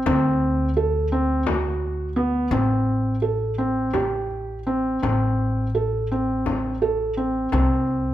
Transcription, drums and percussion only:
0.06 frame drum medium
0.76 frame drum soft
1.47 frame drum medium
2.51 frame drum soft
3.94 frame drum soft
4.30 frame drum soft
5.03 frame drum soft
5.39 frame drum soft
6.10 frame drum soft
6.46 frame drum soft
6.82 frame drum soft
7.52 frame drum soft
7.87 frame drum soft

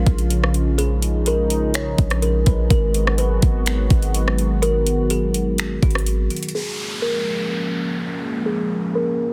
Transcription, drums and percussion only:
0.06 kick loud
0.06 closed hi-hat medium
0.18 closed hi-hat medium
0.30 closed hi-hat medium
0.44 cross-stick loud
0.54 closed hi-hat medium
0.79 closed hi-hat medium
1.02 closed hi-hat medium
1.26 closed hi-hat medium
1.50 closed hi-hat medium
1.74 finger snap loud
1.74 closed hi-hat medium
1.98 kick loud
1.98 closed hi-hat medium
2.10 cross-stick loud
2.10 closed hi-hat medium
2.22 closed hi-hat medium
2.46 kick loud
2.46 closed hi-hat medium
2.70 kick loud
2.70 closed hi-hat medium
2.94 closed hi-hat medium
3.07 cross-stick loud
3.18 closed hi-hat medium
3.42 kick loud
3.42 closed hi-hat medium
3.66 finger snap loud
3.66 closed hi-hat medium
3.90 kick loud
3.90 closed hi-hat medium
4.02 closed hi-hat medium
4.14 closed hi-hat medium
4.28 cross-stick loud
4.38 closed hi-hat medium
4.63 closed hi-hat medium
4.87 closed hi-hat medium
5.10 closed hi-hat medium
5.34 closed hi-hat medium
5.58 finger snap loud
5.58 closed hi-hat medium
5.83 kick loud
5.83 closed hi-hat soft
5.91 closed hi-hat medium
5.95 cross-stick loud
5.95 closed hi-hat medium
6.06 closed hi-hat medium
6.30 closed hi-hat soft
6.37 closed hi-hat medium
6.43 closed hi-hat medium
6.49 closed hi-hat medium

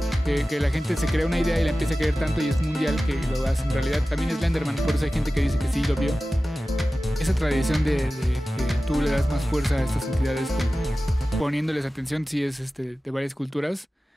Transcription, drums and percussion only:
0.02 tambourine medium
0.13 kick loud
0.13 clap loud
0.13 closed hi-hat medium
0.13 tambourine medium
0.25 cross-stick medium
0.25 closed hi-hat soft
0.25 tambourine soft
0.37 open hi-hat loud
0.49 tambourine medium
0.61 kick loud
0.61 cross-stick medium
0.61 closed hi-hat medium
0.61 tambourine medium
0.73 closed hi-hat medium
0.73 tambourine soft
0.85 open hi-hat loud
0.97 cross-stick medium
0.97 closed hi-hat soft
0.97 tambourine medium
1.08 kick loud
1.08 clap loud
1.08 closed hi-hat medium
1.08 tambourine medium
1.21 closed hi-hat medium
1.21 tambourine soft
1.32 cross-stick medium
1.32 open hi-hat medium
1.44 closed hi-hat soft
1.44 tambourine medium
1.56 kick loud
1.56 closed hi-hat medium
1.56 tambourine medium
1.67 cross-stick medium
1.67 closed hi-hat medium
1.67 tambourine soft
1.80 open hi-hat loud
1.92 tambourine medium
2.03 kick loud
2.03 cross-stick medium
2.03 clap loud
2.03 closed hi-hat medium
2.03 tambourine medium
2.16 closed hi-hat medium
2.16 tambourine soft
2.27 open hi-hat medium
2.40 cross-stick medium
2.40 tambourine medium
2.51 kick loud
2.51 closed hi-hat medium
2.51 tambourine medium
2.64 closed hi-hat medium
2.64 tambourine soft
2.75 cross-stick medium
2.75 open hi-hat loud
2.87 closed hi-hat soft
2.87 tambourine medium
2.98 kick loud
2.98 clap loud
2.98 closed hi-hat medium
2.98 tambourine medium
3.10 cross-stick medium
3.10 closed hi-hat medium
3.10 tambourine soft
3.23 open hi-hat medium
3.35 closed hi-hat soft
3.35 tambourine medium
3.46 kick loud
3.46 cross-stick medium
3.46 closed hi-hat medium
3.46 tambourine medium
3.58 closed hi-hat medium
3.58 tambourine soft
3.70 open hi-hat loud
3.82 cross-stick medium
3.82 tambourine medium
3.94 kick loud
3.94 clap loud
3.94 closed hi-hat medium
3.94 tambourine medium
4.06 closed hi-hat medium
4.06 tambourine soft
4.18 cross-stick medium
4.18 open hi-hat medium
4.30 tambourine medium
4.41 kick loud
4.41 closed hi-hat medium
4.41 tambourine medium
4.54 cross-stick medium
4.54 closed hi-hat medium
4.54 tambourine soft
4.65 open hi-hat loud
4.77 clap soft
4.77 closed hi-hat soft
4.77 tambourine medium
4.89 kick loud
4.89 cross-stick medium
4.89 clap loud
4.89 closed hi-hat medium
4.89 tambourine medium
5.01 closed hi-hat medium
5.01 tambourine soft
5.13 open hi-hat medium
5.25 cross-stick medium
5.25 closed hi-hat soft
5.25 tambourine medium
5.37 kick loud
5.37 closed hi-hat medium
5.37 tambourine medium
5.48 kick medium
5.48 closed hi-hat medium
5.48 tambourine soft
5.61 kick medium
5.61 cross-stick medium
5.61 open hi-hat loud
5.73 closed hi-hat soft
5.73 tambourine medium
5.84 kick loud
5.84 clap loud
5.84 closed hi-hat medium
5.84 tambourine medium
5.96 cross-stick medium
5.96 closed hi-hat medium
5.96 tambourine soft
6.08 open hi-hat medium
6.21 closed hi-hat soft
6.21 tambourine medium
6.32 kick loud
6.32 closed hi-hat medium
6.32 tambourine medium
6.44 cross-stick medium
6.44 closed hi-hat medium
6.44 tambourine soft
6.56 open hi-hat loud
6.68 closed hi-hat soft
6.68 tambourine medium
6.79 kick loud
6.79 cross-stick medium
6.79 clap loud
6.79 closed hi-hat medium
6.79 tambourine medium
6.92 closed hi-hat medium
6.92 tambourine soft
7.03 open hi-hat medium
7.16 cross-stick medium
7.16 closed hi-hat soft
7.16 tambourine medium
7.27 kick loud
7.27 closed hi-hat medium
7.27 tambourine medium
7.39 closed hi-hat medium
7.39 tambourine soft
7.51 cross-stick medium
7.51 open hi-hat loud
7.64 tambourine medium
7.74 kick loud
7.74 clap loud
7.74 closed hi-hat medium
7.74 tambourine medium
7.87 cross-stick medium
7.87 closed hi-hat medium
7.87 tambourine soft
7.99 open hi-hat loud
8.11 tambourine medium
8.22 kick loud
8.22 cross-stick medium
8.22 closed hi-hat medium
8.22 tambourine medium
8.35 closed hi-hat medium
8.35 tambourine soft
8.46 open hi-hat loud
8.59 cross-stick medium
8.59 closed hi-hat soft
8.59 tambourine medium
8.70 kick loud
8.70 clap loud
8.70 closed hi-hat medium
8.70 tambourine medium
8.83 closed hi-hat medium
8.83 tambourine soft
8.94 cross-stick medium
8.94 open hi-hat loud
9.06 closed hi-hat soft
9.06 tambourine medium
9.18 kick loud
9.18 closed hi-hat medium
9.18 tambourine medium
9.30 cross-stick medium
9.30 closed hi-hat medium
9.30 tambourine soft
9.42 open hi-hat loud
9.54 tambourine medium
9.65 kick loud
9.65 cross-stick medium
9.65 clap loud
9.65 closed hi-hat medium
9.65 tambourine medium
9.78 closed hi-hat medium
9.78 tambourine soft
9.89 open hi-hat loud
10.02 cross-stick medium
10.02 tambourine medium
10.13 kick loud
10.13 closed hi-hat medium
10.13 tambourine medium
10.25 closed hi-hat medium
10.25 tambourine soft
10.37 cross-stick medium
10.37 open hi-hat loud
10.49 closed hi-hat soft
10.49 tambourine medium
10.60 kick loud
10.60 clap loud
10.60 closed hi-hat medium
10.60 tambourine medium
10.73 cross-stick medium
10.73 closed hi-hat medium
10.73 tambourine soft
10.84 open hi-hat loud
10.97 closed hi-hat soft
10.97 tambourine medium
11.08 kick loud
11.08 cross-stick medium
11.08 closed hi-hat medium
11.08 tambourine medium
11.21 closed hi-hat medium
11.21 tambourine soft
11.32 open hi-hat loud

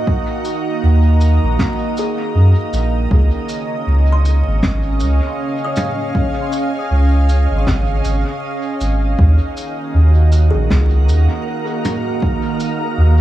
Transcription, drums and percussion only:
0.07 kick loud
0.45 shaker medium
1.21 shaker medium
1.59 kick loud
1.59 snare loud
1.97 shaker medium
2.73 shaker medium
3.11 kick loud
3.49 shaker medium
4.25 shaker medium
4.63 kick loud
4.63 snare loud
5.00 shaker medium
5.76 mid tom medium
5.76 shaker medium
6.15 kick loud
6.53 shaker medium
7.29 shaker medium
7.67 kick loud
7.67 snare medium
8.05 shaker medium
8.81 shaker medium
9.19 kick loud
9.57 shaker medium
10.32 shaker medium
10.71 kick loud
10.71 snare loud
11.09 shaker medium
11.85 mid tom medium
11.85 shaker medium
12.22 kick loud
12.60 shaker medium

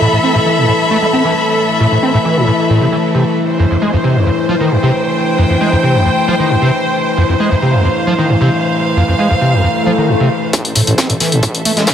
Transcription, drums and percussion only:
10.53 kick loud
10.53 closed hi-hat medium
10.65 closed hi-hat medium
10.75 closed hi-hat medium
10.75 open hi-hat loud
10.87 closed hi-hat soft
10.87 closed hi-hat medium
10.98 kick loud
10.98 snare loud
10.98 closed hi-hat loud
10.98 closed hi-hat medium
11.10 closed hi-hat medium
11.20 snare soft
11.20 closed hi-hat medium
11.20 open hi-hat loud
11.32 closed hi-hat medium
11.43 kick loud
11.43 closed hi-hat medium
11.43 closed hi-hat loud
11.55 closed hi-hat medium
11.65 closed hi-hat medium
11.65 open hi-hat loud
11.77 snare soft
11.77 closed hi-hat medium
11.87 kick loud
11.87 snare loud
11.87 closed hi-hat medium

